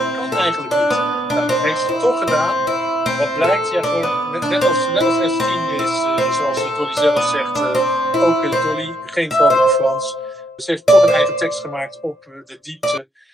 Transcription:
Already playing: C4
0.32 A4
0.71 D4
0.90 B3
1.30 D4
1.49 C4
1.89 E4
2.28 C4
2.67 E4
3.06 C4
3.44 A4
3.83 D4
4.03 B3
4.42 D4
4.61 C4
5.01 E4
5.40 C4
5.79 E4
6.18 C4
6.57 A4
6.97 D4
7.17 B3
7.55 D4
7.75 C4
8.14 E4
8.52 C4
9.31 E5
9.50 C5
10.88 D5
11.08 C5
12.83 D5

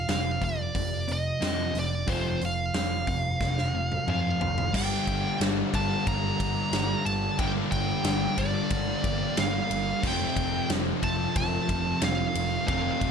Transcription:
0.08 F1 F2 C3 F5, snare, open hi-hat
0.41 F1 F2 C3 D5, kick, open hi-hat
0.75 F1 F2 C3, kick, open hi-hat
1.08 F2 C3, open hi-hat
1.13 D#5
1.40 F2 C3 F3, snare, open hi-hat
1.75 F1 F2 C3, snare, open hi-hat
1.79 D5
2.07 F1 F2 C3 F3 C5, kick, open hi-hat
2.40 F1 F2 C3, open hi-hat
2.45 F5
2.74 F1 F2 C3, snare, open hi-hat
3.07 F1 F2 C3, kick, open hi-hat
3.40 F1 F2 C3, kick, snare
3.58 snare
3.74 F2 C3
3.92 high tom
4.07 F2 C3 F3 F5, mid tom
4.41 F1 F2 C3, floor tom
4.58 floor tom
4.73 G1 G2 D3 G3 A#3 D4 G5, kick, crash
5.07 G1, kick, ride
5.40 G1, snare, ride
5.73 G1 D3 G3 A#3 D4 A5, kick, ride
5.78 G2
6.07 G1 A#5, kick, ride
6.40 G1, kick, ride
6.73 G1, snare, ride
7.06 G1 A5, ride
7.38 G1 G2 D3 A#3 D4 G5, kick, ride
7.42 G3
7.71 G1 G5, kick, ride
8.04 G1, snare, ride
8.37 G1 D3 G3 A#3 D4 D5, kick, ride
8.42 G2
8.70 G1, kick, ride
9.04 G1, kick, ride
9.37 G1 F5, snare, ride
9.70 G1, ride
10.03 F1 F2 C3 A3 C4, kick, crash
10.07 F3 G5
10.36 F1, kick, ride
10.70 F1, snare, ride
11.02 F1 C3 F3 A3 C4 A5, kick, ride
11.06 F2
11.36 F1 A5, kick, ride
11.69 F1, kick, ride
12.01 F1 F5, snare, ride
12.35 F1, ride
12.67 F1 F2 C3 F3 A3 C4 F5, kick, ride
13.01 F1, kick, ride

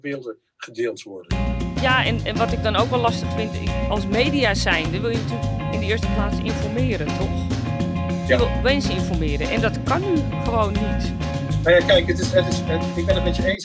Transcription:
1.31 A#1 G3 G#3 C#4 F4, kick, closed hi-hat, high conga, shekere
1.47 closed hi-hat, high conga
1.60 F3 G#3 C4, closed hi-hat, high conga, shekere
1.76 D#2 C#3 F3 G#3 C4 C#4 F4, snare, closed hi-hat, shekere
1.89 C#3, muted fingered electric bass stroke, closed hi-hat, high conga, shekere
2.05 G#1 D#3, shekere
2.19 closed hi-hat, shekere
2.35 F3 C#4 F4, snare
2.48 F2 C#3 F3 G#3 C4, kick, closed hi-hat, high conga, shekere
2.64 closed hi-hat
2.78 A#2, snare, closed hi-hat, high conga, shekere
2.94 D#3 C#4 F4, shekere
3.07 C#3 F3 G#3 C4, muted fingered electric bass stroke, closed hi-hat, high conga, shekere
3.24 F2 C#4 F4, closed hi-hat, high conga
3.37 F3, open hi-hat, shekere
3.53 F2, shekere
3.67 A#1 G#3 C#4 F4, kick, closed hi-hat, high conga, shekere
3.82 closed hi-hat, high conga
3.95 G3 G#3 C4, closed hi-hat, high conga, shekere
4.11 C#2 C#3 F3 G#3 C4 C#4 F4, snare, shekere
4.25 F3, closed hi-hat, high conga, shekere
4.41 A#1, shekere
4.55 closed hi-hat, high conga, shekere
4.71 F4, snare, closed hi-hat
4.84 A#2 C#3 D#3 F3 G#3 C4, kick, closed hi-hat, high conga, shekere
5.14 C#3, snare, closed hi-hat, high conga, shekere
5.29 C#4 F4, closed hi-hat, shekere
5.42 G#1 C#3 F3 G#3 A#3 G5, closed hi-hat, high conga, shekere
5.60 D#3 C#4 F4 F5
5.73 F2 D#5, open hi-hat, shekere
5.89 closed hi-hat, shekere
6.02 A#1 G3 G#3 C#4 F4, kick, closed hi-hat, high conga, shekere
6.18 closed hi-hat, high conga
6.32 F3 G#3 D#4, closed hi-hat, high conga, shekere
6.47 D#2 C#3 F3 G#3 C4 C#4 F4, snare, closed hi-hat, shekere
6.61 muted fingered electric bass stroke, muted clean electric guitar stroke, closed hi-hat, high conga, shekere
6.77 G#1 D#3, shekere
6.91 snare, closed hi-hat, high conga, shekere
7.07 F3 C#4 F4, snare
7.21 F2 C#3 F3 G#3 C4, kick, closed hi-hat, high conga, shekere
7.37 closed hi-hat
7.50 A#2, snare, closed hi-hat, high conga, shekere
7.65 D#3 C#4 F4, shekere
7.79 C#3 F3 G#3 C4, muted fingered electric bass stroke, closed hi-hat, high conga, shekere
7.95 F2 C#4 F4, closed hi-hat
8.09 F3, open hi-hat, shekere
8.24 F2, shekere
8.39 A#1 G#3 C#4 F4, kick, closed hi-hat, high conga, shekere
8.55 closed hi-hat, high conga
8.68 G3 G#3 C4, closed hi-hat, high conga, shekere
8.84 C#2 C#3 F3 G#3 C4 C#4 F4, kick, snare, shekere
8.98 F3, closed hi-hat, high conga, shekere
9.14 A#1, kick, shekere
9.27 open hi-hat, high conga, shekere
9.43 C#4 F4, snare, closed hi-hat
9.57 A#2 C#3 D#3 F3 G#3 C4, kick, closed hi-hat, shekere
9.86 C#3, snare, closed hi-hat, high conga, shekere
10.02 C#4 F4, closed hi-hat, shekere
10.16 G#1 C#3 F3 G#3 C4, closed hi-hat, high conga, shekere
10.32 D#3 C#4 F4
10.45 F2, kick, closed hi-hat, shekere
10.62 closed hi-hat, shekere
10.75 A#1 G3 G#3 C#4 F4, kick, closed hi-hat, high conga, shekere
10.91 closed hi-hat, high conga
11.04 F3 G#3 C4, closed hi-hat, high conga, shekere
11.19 D#2 C#3 F3 G#3 C4 C#4 F4, snare, closed hi-hat, shekere
11.34 C#3, muted fingered electric bass stroke, closed hi-hat, high conga, shekere
11.49 G#1 D#3, shekere
11.64 closed hi-hat, shekere
11.79 F3 C#4 F4, snare
11.92 F2 C#3 F3 G#3 C4, kick, closed hi-hat, high conga, shekere
12.08 closed hi-hat
12.22 A#2, snare, closed hi-hat, high conga, shekere
12.38 D#3 C#4 F4, shekere
12.51 C#3 F3 G#3 C4, muted fingered electric bass stroke, snare, closed hi-hat, high conga, shekere
12.67 F2 C#4 F4, closed hi-hat
12.81 F3, snare, open hi-hat, shekere
12.96 F2, shekere
13.10 A#1 G#3 C#4 F4, kick, closed hi-hat, high conga, shekere
13.26 closed hi-hat, high conga
13.39 G3 G#3 C4, snare, closed hi-hat, high conga, shekere

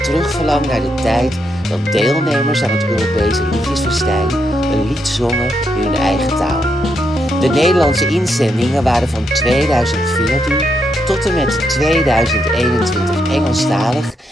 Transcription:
Already playing: C#2
0.00 C5
0.20 G#4
0.30 A1 F4, hi-hat pedal, ride
0.52 C#4, ride
0.64 A#1, ride
0.68 C4
0.97 C#2, hi-hat pedal, ride
1.19 ride
1.30 F2, ride
1.64 G#2, hi-hat pedal, ride
1.85 C5, ride
1.97 C#3, ride
2.01 C#5
2.21 F4
2.30 A#2, hi-hat pedal, ride
2.34 G#4
2.54 C5
2.63 G#2, ride
2.69 C#5
2.88 C5
2.96 F2, snare, hi-hat pedal, ride
3.01 A#4
3.18 G#4, kick, ride
3.29 D#2 F#4, ride
3.52 A#3, snare
3.63 C#2 C#4, hi-hat pedal, ride
3.84 F4, kick, ride
3.96 D#2, ride
4.01 F#4
4.29 C2 D#4, hi-hat pedal, ride
4.52 C#4
4.62 A#1, ride
4.96 G#1, hi-hat pedal, ride
5.29 F#1 C#5, ride
5.50 A#4, ride
5.62 G#1, hi-hat pedal
5.66 F#4
5.83 D#4, ride
5.95 A#1 C#4, ride
6.18 C4
6.28 C2 D#4, hi-hat pedal, ride
6.49 C2 E4, kick, ride
6.62 C#2 F4, ride
6.83 snare
6.95 D#2 D#4, hi-hat pedal, ride
7.16 C4, ride
7.28 F2 C#4, ride
7.41 snare
7.49 F2 F4, snare
7.62 F#2 G#4, hi-hat pedal, ride
7.83 C5, kick, ride
7.95 G#2 C#5, ride
8.28 A#2, hi-hat pedal, ride
8.48 ride
8.60 F#2, snare, ride
8.82 kick
8.94 D#2, hi-hat pedal, ride
9.15 ride
9.27 C#2, ride
9.31 C#5
9.42 D#5
9.49 C#5, snare
9.59 D#2 C5, hi-hat pedal, ride
9.82 A#4
9.92 F2 A4, ride
10.16 A#4
10.25 C#2 C5, hi-hat pedal, ride
10.47 C#5, ride
10.59 C2 D#5, ride
10.82 C#5
10.92 A1 C5, hi-hat pedal, ride
11.14 A#4, ride
11.26 A#1 G#4, ride
11.48 A#4, snare
11.59 C2 C5, hi-hat pedal, ride
11.82 D#5
11.92 C#2 C#5, ride
12.06 C5
12.17 C#5
12.25 D#2, hi-hat pedal, ride
12.29 D#5
12.47 A#4, ride
12.58 F2, ride
12.63 A4
12.80 F#4, snare
12.92 F#2 F4, hi-hat pedal, ride
13.13 D#4, ride
13.25 F2, ride
13.46 ride
13.59 C3, hi-hat pedal, ride
13.80 ride
13.92 A#2, ride

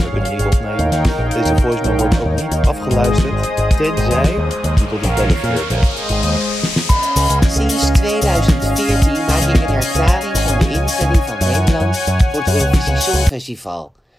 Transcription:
Already playing: G#4 C#5 F5
0.13 G#1
0.25 closed hi-hat
0.39 G#1, closed hi-hat
0.52 D#4 A#4 G5, kick, closed hi-hat
0.79 D#2, closed hi-hat
0.92 D#2, snare, closed hi-hat
1.05 kick, snare, closed hi-hat
1.19 A#1
1.31 closed hi-hat
1.45 D#2, closed hi-hat
1.58 kick, closed hi-hat
1.72 closed hi-hat
1.84 A#1, closed hi-hat
1.98 A#1, closed hi-hat
2.12 kick, snare, closed hi-hat
2.25 D#2
2.38 closed hi-hat
2.51 D#2, closed hi-hat
2.64 G#3 G#4 C5 D#5 D#6, kick, closed hi-hat, riser
2.91 G#1, closed hi-hat
3.04 G#1, closed hi-hat
3.18 kick, snare, closed hi-hat
3.31 G#1
3.43 closed hi-hat
3.57 G#1, closed hi-hat
3.71 kick, closed hi-hat
3.84 closed hi-hat
3.97 G#1, closed hi-hat
4.11 D#2, closed hi-hat
4.24 kick, snare, closed hi-hat
4.37 D#2
4.51 closed hi-hat
4.64 D#2, closed hi-hat
4.77 A#4 C#5 F5, kick, closed hi-hat
5.03 A#1, closed hi-hat
5.17 A#1, snare, closed hi-hat
5.30 kick, snare, closed hi-hat
5.43 A#2, closed hi-hat
5.56 closed hi-hat
5.70 A#1, closed hi-hat
5.83 G#3 G#4 C5 D#5 D#6, kick, closed hi-hat
5.97 closed hi-hat
6.09 G#1, closed hi-hat
6.23 D#2, closed hi-hat
6.63 snare
6.76 snare
6.89 C#4 C#5 D#5 F5 G#5, kick, closed hi-hat, crash, cabasa
7.03 closed hi-hat, cabasa
7.16 C#2, open hi-hat, cabasa
7.29 C#2, closed hi-hat, cabasa
7.42 kick, snare, closed hi-hat, cabasa
7.56 C#2, closed hi-hat
7.69 open hi-hat, cabasa
7.82 C#2, closed hi-hat, cabasa
7.95 kick, closed hi-hat, cabasa
8.09 closed hi-hat, cabasa
8.22 C#2, open hi-hat, cabasa
8.35 G#1, closed hi-hat, cabasa
8.48 kick, snare, closed hi-hat, cabasa
8.62 G#1, closed hi-hat, cabasa
8.76 open hi-hat, cabasa
8.88 G#1, open hi-hat, cabasa
9.02 kick, closed hi-hat, cabasa
9.15 open hi-hat, cabasa
9.29 C#2, open hi-hat, cabasa
9.41 C#2, snare, closed hi-hat, cabasa
9.55 kick, snare, closed hi-hat, cabasa
9.68 G#1, closed hi-hat
9.82 open hi-hat, cabasa
9.95 C#2, closed hi-hat, cabasa
10.08 kick, closed hi-hat, cabasa
10.21 closed hi-hat, cabasa
10.35 G#1, open hi-hat, cabasa
10.48 G#1, closed hi-hat, cabasa
10.61 kick, snare, closed hi-hat, cabasa
10.74 C#2, closed hi-hat, cabasa
10.88 open hi-hat, cabasa
11.01 C#2, closed hi-hat, cabasa
11.14 F#5, kick, closed hi-hat, cabasa
11.27 closed hi-hat, cabasa
11.41 F#2, open hi-hat, cabasa
11.54 F#2, closed hi-hat, cabasa
11.67 kick, snare, closed hi-hat, cabasa
11.80 F#2, closed hi-hat
11.94 open hi-hat, cabasa
12.07 F#2, closed hi-hat, cabasa
12.19 kick, closed hi-hat, cabasa
12.34 closed hi-hat, cabasa
12.47 F#2, open hi-hat, cabasa
12.59 C#2, closed hi-hat, cabasa
12.73 kick, snare, closed hi-hat, cabasa
12.87 C#2, closed hi-hat, cabasa
13.00 open hi-hat, cabasa
13.13 C#2, open hi-hat, cabasa

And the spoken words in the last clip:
wij kunnen niet opnemen. Deze voicemail wordt ook niet afgeluisterd, tenzij je Dolly Bellefleur bent. Sinds 2014 maak ik een hertaling van de inzending van Nederland voor het Eurovisie Songfestival.